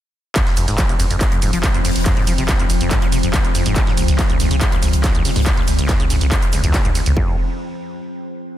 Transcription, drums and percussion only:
0.36 kick, clap, closed hi-hat, ride, shaker
0.47 snare, ride
0.56 open hi-hat, ride, shaker
0.68 snare, closed hi-hat, ride, shaker
0.78 kick, snare, clap, closed hi-hat, ride, shaker
0.89 ride, shaker
0.99 snare, open hi-hat, ride, shaker
1.11 closed hi-hat, ride, shaker
1.21 kick, clap, closed hi-hat, ride, shaker
1.32 closed hi-hat, ride
1.42 open hi-hat, ride, shaker
1.53 closed hi-hat, ride, shaker
1.63 kick, snare, clap, closed hi-hat, ride, shaker
1.74 ride, shaker
1.85 open hi-hat, ride, shaker
1.95 snare, closed hi-hat, ride, shaker
2.05 kick, clap, closed hi-hat, ride, shaker
2.17 ride
2.27 open hi-hat, ride, shaker
2.38 closed hi-hat, ride, shaker
2.48 kick, snare, clap, closed hi-hat, ride, shaker
2.59 ride, shaker
2.70 open hi-hat, ride, shaker
2.81 closed hi-hat, ride, shaker
2.91 kick, clap, closed hi-hat, ride, shaker
3.02 closed hi-hat, ride
3.12 open hi-hat, ride, shaker
3.23 closed hi-hat, ride, shaker
3.33 kick, snare, clap, closed hi-hat, ride, shaker
3.45 ride, shaker
3.55 open hi-hat, ride, shaker
3.66 closed hi-hat, ride, shaker
3.76 kick, clap, closed hi-hat, ride, shaker
3.87 snare, ride
3.97 open hi-hat, ride, shaker
4.08 snare, closed hi-hat, ride, shaker
4.19 kick, snare, clap, closed hi-hat, ride, shaker
4.30 ride, shaker
4.40 snare, open hi-hat, ride, shaker
4.51 closed hi-hat, ride, shaker
4.61 kick, clap, closed hi-hat, ride, shaker
4.72 closed hi-hat, ride
4.82 open hi-hat, ride, shaker
4.93 closed hi-hat, ride, shaker
5.04 kick, snare, clap, closed hi-hat, ride, shaker
5.15 ride, shaker
5.25 open hi-hat, ride, shaker
5.36 snare, closed hi-hat, ride, shaker
5.46 kick, clap, closed hi-hat, ride, shaker
5.57 ride
5.67 open hi-hat, ride, shaker
5.79 closed hi-hat, ride, shaker
5.89 kick, snare, clap, closed hi-hat, ride, shaker
6.00 ride, shaker
6.10 open hi-hat, ride, shaker
6.21 closed hi-hat, ride, shaker
6.32 kick, clap, closed hi-hat, ride, shaker
6.42 closed hi-hat, ride, shaker
6.52 open hi-hat, ride, shaker
6.64 closed hi-hat, ride, shaker
6.74 kick, snare, clap, closed hi-hat, ride, shaker
6.85 ride, shaker
6.95 open hi-hat, ride, shaker
7.06 closed hi-hat, ride, shaker
7.17 kick

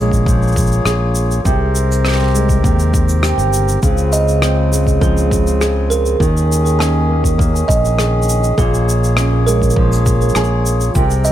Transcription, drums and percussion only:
0.12 kick, shaker
0.26 kick, shaker
0.42 shaker
0.48 shaker
0.52 shaker
0.56 kick, shaker
0.67 shaker
0.72 shaker
0.86 cross-stick, shaker
1.15 shaker
1.31 shaker
1.45 kick, shaker
1.75 shaker
1.92 shaker
2.05 cross-stick
2.08 cross-stick
2.12 cross-stick
2.16 cross-stick
2.19 cross-stick
2.23 cross-stick
2.27 cross-stick
2.30 cross-stick
2.35 shaker
2.49 kick, shaker
2.64 kick, shaker
2.79 shaker
2.94 kick, shaker
3.09 shaker
3.23 cross-stick, shaker
3.39 shaker
3.53 shaker
3.69 shaker
3.83 kick, shaker
3.98 shaker
4.13 shaker
4.28 shaker
4.42 cross-stick, shaker
4.73 shaker
4.87 kick, shaker
5.02 kick, shaker
5.17 shaker
5.31 kick, shaker
5.47 shaker
5.61 cross-stick, shaker
5.91 shaker
6.06 shaker
6.20 kick, shaker
6.37 shaker
6.52 shaker
6.66 shaker
6.80 cross-stick, shaker
7.24 kick, shaker
7.39 kick, shaker
7.56 shaker
7.69 kick, shaker
7.85 shaker
7.99 cross-stick, shaker
8.22 shaker
8.29 shaker
8.44 shaker
8.58 kick, shaker
8.74 shaker
8.89 shaker
9.04 shaker
9.17 cross-stick, shaker
9.48 shaker
9.62 kick, shaker
9.70 shaker
9.76 kick
9.92 shaker
10.06 kick, shaker
10.22 shaker
10.29 shaker
10.35 cross-stick, shaker
10.44 shaker
10.66 shaker
10.81 shaker
10.95 kick, shaker
11.10 shaker
11.25 shaker

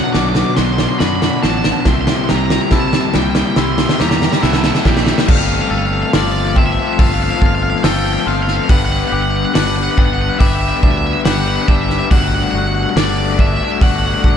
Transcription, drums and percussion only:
0.14 snare
0.35 snare
0.57 snare
0.78 snare
1.00 snare
1.22 snare
1.43 snare
1.64 snare
1.85 kick, snare
2.07 snare
2.29 snare
2.50 snare
2.71 kick, snare
2.93 snare
3.14 snare
3.35 snare
3.56 snare
3.78 snare
3.89 snare
4.00 snare
4.11 snare
4.22 snare
4.33 snare
4.43 snare
4.53 snare
4.64 snare
4.75 snare
4.85 kick, snare
4.97 snare
5.07 snare
5.18 snare
5.28 kick, crash
6.13 snare, open hi-hat
6.56 kick
6.99 kick, open hi-hat
7.42 kick
7.84 snare, open hi-hat
8.48 snare
8.69 kick, open hi-hat
9.55 snare, open hi-hat
9.98 kick
10.41 kick, open hi-hat
10.83 kick
11.25 snare, open hi-hat
11.68 kick
11.90 snare
12.11 kick, open hi-hat
12.97 snare, open hi-hat
13.39 kick
13.81 kick, open hi-hat
14.24 kick

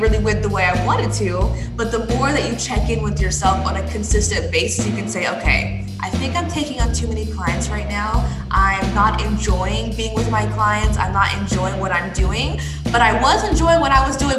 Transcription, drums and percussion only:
0.07 kick, closed hi-hat
0.50 closed hi-hat
0.74 snare, closed hi-hat
1.16 closed hi-hat
1.41 kick, closed hi-hat
1.84 closed hi-hat
2.09 snare, closed hi-hat
2.52 closed hi-hat
2.76 kick, closed hi-hat
3.19 kick, closed hi-hat
3.44 snare, closed hi-hat
3.87 closed hi-hat
4.11 kick, closed hi-hat
4.54 closed hi-hat
4.78 snare, closed hi-hat
5.21 snare, closed hi-hat
5.45 kick, closed hi-hat
5.88 closed hi-hat
6.12 snare, closed hi-hat
6.55 closed hi-hat
6.80 kick, closed hi-hat
7.22 closed hi-hat
7.47 snare, closed hi-hat
7.90 closed hi-hat
8.14 kick, closed hi-hat
8.57 kick, closed hi-hat
8.81 snare, closed hi-hat
9.24 closed hi-hat
9.48 kick, closed hi-hat
9.92 closed hi-hat
10.16 snare, closed hi-hat
10.59 closed hi-hat
10.84 kick, closed hi-hat
11.26 closed hi-hat
11.51 snare, closed hi-hat
11.94 closed hi-hat
12.18 kick, closed hi-hat
12.61 closed hi-hat
12.85 snare, closed hi-hat
13.28 closed hi-hat
13.52 kick, closed hi-hat
13.95 kick, closed hi-hat
14.20 snare, closed hi-hat

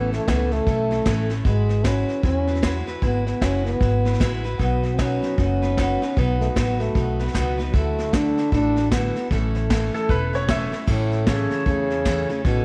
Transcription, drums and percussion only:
0.12 snare
0.28 kick, snare, hi-hat pedal
0.51 snare
0.66 kick, snare
0.91 snare
1.06 kick, snare, hi-hat pedal
1.30 snare
1.45 kick, snare
1.69 snare
1.84 kick, snare, hi-hat pedal
2.08 snare
2.23 kick, snare
2.47 snare
2.55 snare
2.63 kick, snare, hi-hat pedal
2.87 snare
3.02 kick, snare
3.27 snare
3.41 kick, snare, hi-hat pedal
3.66 snare
3.81 kick, snare
4.05 snare
4.13 snare
4.20 kick, snare, hi-hat pedal
4.45 snare
4.59 kick, snare
4.83 snare
4.99 kick, snare, hi-hat pedal
5.22 snare
5.38 kick, snare
5.62 snare
5.78 kick, snare, hi-hat pedal
6.02 snare
6.17 kick, snare
6.41 snare
6.56 kick, snare, hi-hat pedal
6.80 snare
6.95 kick, snare
7.19 snare
7.27 snare
7.35 kick, snare, hi-hat pedal
7.59 snare
7.74 kick, snare
7.98 snare
8.13 kick, snare, hi-hat pedal
8.38 snare
8.52 kick, snare
8.76 snare
8.91 kick, snare, hi-hat pedal
9.15 snare
9.31 kick, snare
9.55 snare
9.70 kick, snare, hi-hat pedal
9.94 snare
10.09 kick, snare
10.33 snare
10.48 kick, snare, hi-hat pedal
10.72 snare
10.87 kick, snare, crash
11.12 snare
11.27 kick, snare, hi-hat pedal
11.51 snare
11.66 kick, snare
11.90 snare
12.05 kick, snare, hi-hat pedal
12.29 snare
12.45 kick, snare

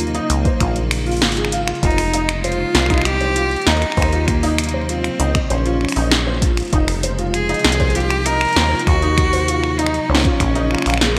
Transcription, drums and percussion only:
0.07 closed hi-hat
0.15 closed hi-hat
0.30 closed hi-hat
0.45 kick, closed hi-hat
0.60 finger snap, kick, closed hi-hat
0.76 closed hi-hat
0.91 finger snap, open hi-hat
1.06 open hi-hat
1.11 open hi-hat
1.17 open hi-hat
1.22 snare, closed hi-hat, open hi-hat
1.27 open hi-hat
1.32 open hi-hat
1.37 closed hi-hat
1.45 finger snap
1.52 closed hi-hat
1.68 finger snap, closed hi-hat
1.75 closed hi-hat
1.83 kick, closed hi-hat
1.91 closed hi-hat
1.98 finger snap, open hi-hat
2.14 closed hi-hat
2.29 finger snap, closed hi-hat
2.44 closed hi-hat
2.52 closed hi-hat
2.75 finger snap, snare, closed hi-hat
2.79 finger snap
2.82 finger snap
2.86 finger snap, kick
2.90 finger snap, closed hi-hat
2.94 finger snap
2.98 finger snap
3.02 finger snap
3.05 finger snap, closed hi-hat
3.21 closed hi-hat
3.36 closed hi-hat
3.51 closed hi-hat
3.56 closed hi-hat
3.62 closed hi-hat
3.67 snare, closed hi-hat
3.77 closed hi-hat
3.82 finger snap, closed hi-hat
3.92 finger snap
3.97 kick, open hi-hat
4.02 finger snap
4.13 closed hi-hat
4.28 finger snap, kick, closed hi-hat
4.43 open hi-hat
4.58 finger snap, closed hi-hat
4.64 closed hi-hat
4.69 closed hi-hat
4.89 closed hi-hat
5.04 finger snap, closed hi-hat
5.20 closed hi-hat
5.35 finger snap, kick, closed hi-hat
5.50 closed hi-hat
5.66 closed hi-hat
5.81 finger snap
5.85 finger snap
5.89 finger snap, open hi-hat
5.92 finger snap, open hi-hat
6.12 finger snap, snare, closed hi-hat
6.42 kick, closed hi-hat
6.57 finger snap, closed hi-hat
6.60 closed hi-hat
6.63 closed hi-hat
6.65 closed hi-hat
6.68 closed hi-hat
6.70 closed hi-hat
6.73 kick, closed hi-hat
6.88 finger snap, open hi-hat
7.03 closed hi-hat
7.19 closed hi-hat
7.34 finger snap, closed hi-hat
7.49 closed hi-hat
7.54 closed hi-hat
7.59 closed hi-hat
7.64 finger snap, snare, closed hi-hat
7.70 closed hi-hat
7.72 closed hi-hat
7.75 closed hi-hat
7.80 kick, closed hi-hat
7.90 closed hi-hat
7.95 closed hi-hat
8.00 closed hi-hat
8.10 finger snap, closed hi-hat
8.26 closed hi-hat
8.41 finger snap, closed hi-hat
8.45 closed hi-hat
8.49 closed hi-hat
8.53 snare, closed hi-hat
8.56 closed hi-hat
8.79 closed hi-hat
8.87 finger snap, kick, open hi-hat
9.02 closed hi-hat
9.18 finger snap, kick, closed hi-hat
9.33 open hi-hat
9.48 closed hi-hat
9.64 finger snap
9.79 closed hi-hat
9.86 finger snap
9.94 closed hi-hat
10.15 snare
10.17 snare
10.20 snare
10.22 kick, snare, closed hi-hat
10.40 finger snap, kick, closed hi-hat
10.55 closed hi-hat
10.71 finger snap
10.75 finger snap
10.78 finger snap
10.82 finger snap
10.86 finger snap, open hi-hat
10.90 finger snap
10.94 finger snap
10.97 finger snap, snare, closed hi-hat

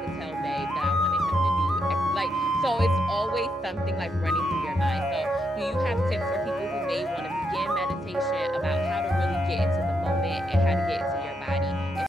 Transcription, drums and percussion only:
0.07 tabla ke
0.33 tabla te
0.45 tabla te
0.58 tabla ke
0.70 tabla te
0.83 tabla tin, tabla ge
1.08 tabla na
1.20 tabla ke
1.32 tabla na, tabla ge
1.57 tabla ge
1.81 tabla na, tabla ge
2.06 tabla te
2.30 tabla te
2.43 tabla te
2.55 tabla ke
2.67 tabla te
2.79 tabla tin, tabla ge
3.28 tabla na
3.53 tabla na
3.77 tabla na, tabla ge
4.02 tabla te
4.14 tabla ge
4.26 tabla te
4.38 tabla te
4.51 tabla ke
4.63 tabla te
4.75 tabla tin, tabla ge
4.99 tabla na
5.24 tabla na
5.73 tabla na, tabla ge
5.97 tabla ge
6.21 tabla na
6.69 tabla tin
7.18 tabla te
7.30 tabla te
7.42 tabla ke
7.54 tabla te
7.66 tabla na
7.90 tabla ke
8.15 tabla na
8.63 tabla tin, tabla ge
9.11 tabla na, tabla ge
9.35 tabla ge
9.58 tabla na, tabla ge
9.83 tabla ge
10.06 tabla na, tabla ge
10.30 tabla te
10.54 tabla tin, tabla ge
11.01 tabla na
11.48 tabla na, tabla ge
11.72 tabla ge
11.95 tabla te

